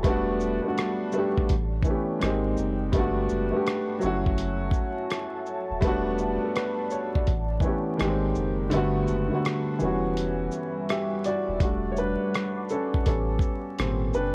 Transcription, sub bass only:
0.05 E1
1.50 A1
2.23 G#1
2.59 F#1
2.94 G1
3.31 F#1
4.03 F#1
5.71 D#1
5.83 E1
7.28 A1
8.01 G#1
8.36 F#1
8.73 G1
9.09 F#1
9.81 E1
11.49 D#1
11.61 E1
13.07 A1
13.79 G#1
14.15 F#1

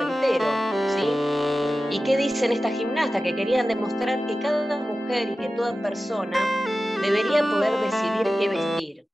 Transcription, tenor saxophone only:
Already playing: D4
0.09 C4
0.39 A3
0.72 G3
1.03 D3
6.35 C5
6.66 A4
6.97 G4
7.29 D4
7.61 C4
7.92 A3
8.24 G3
8.55 E3

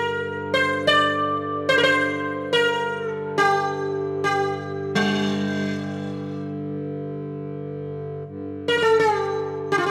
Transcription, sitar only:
Already playing: A#4
0.54 C5
0.87 D5
1.69 C5
1.78 A#4
1.83 C5
2.53 A#4
3.04 A4
3.38 G4
4.24 G4
4.95 G3
8.68 A#4
8.77 A#4
8.82 A4
9.00 G4
9.72 G4
9.78 F4
9.86 G4

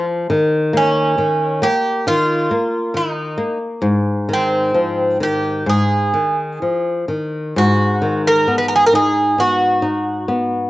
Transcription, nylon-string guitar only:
Already playing: F3
0.30 D#3
0.73 A#3
1.18 D#3
1.62 A#3
2.07 D#3
2.51 A#3
2.94 D#3
3.38 A#3
3.82 G#2
4.29 D#3
4.75 F3
5.20 D#3
5.66 G#2
6.14 D#3
6.62 F3
7.08 D#3
7.56 G#2
8.02 D#3
8.48 B3
8.93 D#4
9.38 B3
9.82 D#4
10.28 B3

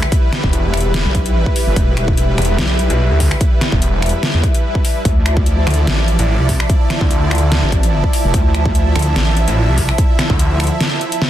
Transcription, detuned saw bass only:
0.44 E1
0.85 E1
2.38 E1
2.90 B1
3.11 D2
3.72 E1
5.67 D2
6.19 A1
6.39 C2
7.01 D2
7.42 D2
8.96 D2
9.48 A1
9.68 C2
10.30 D2

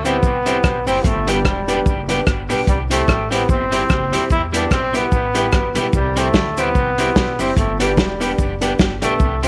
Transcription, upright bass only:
Already playing: D2
0.23 C2
0.64 B1
0.87 F#1
1.04 G1
1.45 E1
1.86 F#1
2.26 G1
2.50 B1
2.67 C2
3.08 A1
3.49 G1
3.90 F#1
4.12 D#2
4.30 E2
4.71 B1
5.12 A1
5.53 G1
5.76 B1
5.93 C2
6.75 C2
7.16 B1
7.39 F#1
7.57 G1
7.97 E1
8.38 F#1
8.79 G1
9.02 B1
9.20 C2

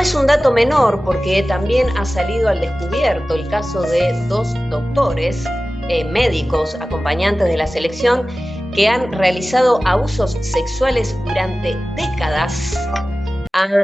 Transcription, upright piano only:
Already playing: D#5
0.41 D#5
1.13 C#5
2.19 F5
2.92 C#5
3.83 D#5
4.00 F5
5.45 F5
6.54 D#5
10.54 A#5
11.29 G#5
12.02 G#5
12.75 F5

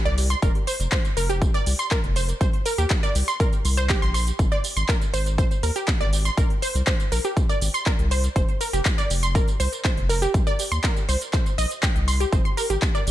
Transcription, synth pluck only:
0.05 D5
0.30 C6
0.42 A#4
0.67 C5
0.92 C5
1.17 A#4
1.29 G4
1.54 D5
1.79 C6
1.91 A#4
2.16 C5
2.41 C5
2.66 A#4
2.78 G4
3.03 D5
3.28 C6
3.40 A#4
3.77 C5
3.90 G4
4.02 C6
4.14 C6
4.52 D5
4.77 C6
4.89 A#4
5.14 C5
5.38 C5
5.63 A#4
5.76 G4
6.01 D5
6.25 C6
6.38 A#4
6.62 C5
6.87 C5
7.12 A#4
7.25 G4
7.49 D5
7.74 C6
7.86 A#4
8.11 C5
8.36 C5
8.61 A#4
8.73 G4
8.98 D5
9.23 C6
9.35 A#4
9.60 C5
9.85 C5
10.09 A#4
10.22 G4
10.47 D5
10.72 C6
10.84 A#4
11.09 C5
11.33 C5
11.58 D#5
11.83 G5
12.08 C6
12.20 G4
12.33 C5
12.45 C6
12.57 A#4
12.70 G4
12.95 D5

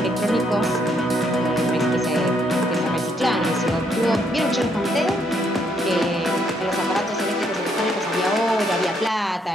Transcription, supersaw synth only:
Already playing: F#3 B3 D#4 B4 D#5
0.28 F#3 B3 D#4 B4 D#5
0.63 F#3 B3 D#4 B4 D#5
1.10 F#3 B3 D#4 B4 D#5
1.45 F#3 B3 D#4 B4 D#5
1.81 F#3 B3 D#4 B4 D#5
2.16 F#3 B3 D#4 B4 D#5
2.51 F#3 B3 D#4 B4 D#5
3.21 F#3 B3 D#4 B4 A5
3.45 F#3 B3 D#4 B4 D#5
3.68 G3 B3 E4 B4 E5
4.03 G3 B3 E4 B4 D5
4.38 G3 B3 E4 B4 E5
4.85 G3 B3 E4 B4 E5
5.20 G3 B3 E4 B4 E5
5.56 G3 B3 E4 B4 E5
5.91 G3 B3 E4 B4 D5
6.26 G3 B3 E4 B4 E5
6.73 G3 B3 E4 B4 E5
7.08 G3 B3 E4 B4 E5
7.43 F#3 A3 D4 A4 D5
7.78 F#3 A3 D4 A4 C5
8.13 F#3 A3 D4 A4 D5
8.60 F#3 A3 D4 A4 D5
8.95 F#3 A3 D4 A4 D5

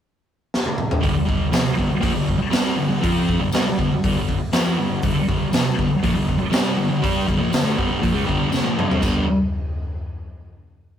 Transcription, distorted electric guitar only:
1.00 G2 D3
1.14 muted distorted electric guitar stroke
1.25 G2 D3
1.52 F2 C3
1.64 muted distorted electric guitar stroke
1.77 G2 D3
1.90 muted distorted electric guitar stroke
2.00 A#2 F3
2.13 G2 D3
2.38 muted distorted electric guitar stroke
2.50 C3 G3 C4
2.76 G2 D3
2.88 G2 D3
3.01 F3 C4 F4
3.39 G2 D3
3.53 C3 G3
3.65 muted distorted electric guitar stroke
3.77 G2 D3
3.92 muted distorted electric guitar stroke
4.04 G2 D3
4.17 G2 D3
4.52 F3 C4 F4
4.78 G2 D3
5.03 G2 D3
5.15 muted distorted electric guitar stroke
5.28 G2 D3
5.52 F2 C3
5.64 muted distorted electric guitar stroke
5.78 G2 D3
5.89 muted distorted electric guitar stroke
6.03 A#2 F3
6.15 G2 D3
6.38 muted distorted electric guitar stroke
6.51 C3 G3 C4
6.77 G2 D3
6.89 G2 D3
7.01 G3 D4 G4
7.27 G2 D3
7.38 A#2 F3
7.50 G2 D3
7.63 D3 A3
7.77 G2 D3 G3
8.01 A#2 F3
8.13 C#3 G#3
8.25 G2 D3 G3
8.50 C#3 G#3
8.64 A#2 F3
8.77 G2 D3
8.88 C3 G3
9.02 G2 D3 G3

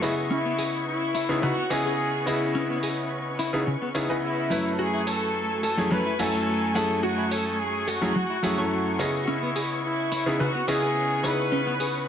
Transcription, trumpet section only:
0.32 E4
0.87 E4
1.43 F#4
1.71 G#4
2.27 E4
4.23 E4
4.73 A4
4.79 G#4
5.07 A4
5.63 A4
5.91 B4
6.19 A4
6.75 A4
7.03 F#4
7.31 A4
7.59 G#4
7.87 F#4
9.21 F#4
9.28 E4
9.84 E4
10.40 F#4
10.68 G#4
11.24 B4

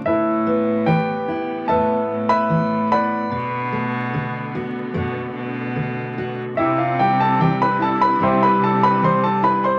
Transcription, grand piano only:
0.06 E4 A4 B4 E5
0.86 G4 B4 G5
1.68 A4 E5 A5
2.29 B4 E5 B5
2.92 B4 D5 F#5 B5
6.57 E4 G4 E5
6.78 F4 F5
6.99 G4 G5
7.20 A4 A5
7.41 G4 G5
7.62 B4 B5
7.82 A4 A5
8.01 B4 B5
8.23 C5 E5 G5 C6
8.43 B4 B5
8.64 A4 A5
8.83 B4 B5
9.04 C5 C6
9.24 A4 A5
9.44 B4 B5
9.64 C5 C6

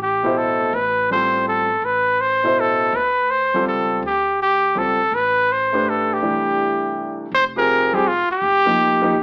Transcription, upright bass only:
Already playing: A1
0.61 A#1
0.73 A1
1.82 A1
2.92 D2
3.66 C#2
4.03 D2
4.76 C#2
5.11 A1
7.32 F1
8.30 muted upright bass stroke
8.42 F1

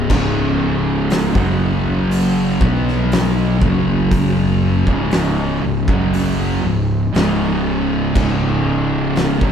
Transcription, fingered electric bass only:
0.10 C#1
1.35 F#1
2.62 B1
3.61 F#1
4.87 C#1
5.63 C#1
5.88 F#1
6.64 C#1
7.15 C#1
8.16 C#1
9.42 F#1

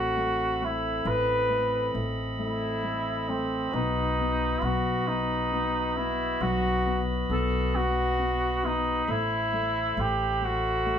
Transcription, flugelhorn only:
Already playing: F#4
0.64 E4
1.08 B4
2.40 E4
3.29 C4
3.74 D#4
4.63 F#4
5.07 D#4
5.96 E4
6.42 F#4
7.32 A4
7.75 F#4
8.66 D#4
9.11 E4
10.00 G4
10.45 F#4

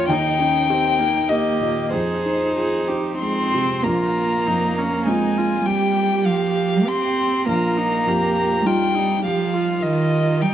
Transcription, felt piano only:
Already playing: A#1 F2 A#3 C#4 F4 C#5 F5 G5
0.09 D#2 G5
0.39 D#4
0.69 G4
1.00 D#4
1.30 A#3 D#5
1.61 A#2
1.92 F2 C5
2.26 D#4
2.57 F4
2.89 D#4
3.22 G#3
3.54 C3
3.85 A#1
4.48 F2
5.08 A#3 C4 F4
7.48 A#1
8.07 F2
8.65 G3 D#4 F4

